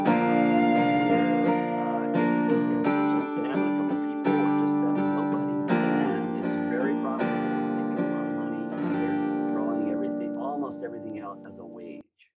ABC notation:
X:1
M:4/4
L:1/16
Q:1/4=82
K:Gm
V:1 name="Ocarina"
f12 z4 | z16 | z16 | z16 |]
V:2 name="Steel-string acoustic guitar"
[B,,D,F,B,DB]4 [F,B,DB]2 [F,B,DB]2 [F,B,DB]4 [F,B,DB]2 [F,B,DB]2 | [D,G,DGA]2 [DGA]2 [G,DGA]2 [DGA]2 [D,G,DGA]4 [G,DGA]4 | [G,,D,F,B,DG]2 [F,B,DG]2 [F,B,DG]2 [F,B,DG]2 [G,,D,F,B,DG]4 [F,B,DG]4 | [G,,D,F,B,DG]16 |]
V:3 name="Upright bass" clef=bass
B,,,3 D,, C,,2 B,,,6 D,,2 C,,2 | D,,2 z D,, E,,2 D,,8 F,,,2 | G,,,2 z G,,,3 G,,,3 z G,,,4 z2 | G,,,16 |]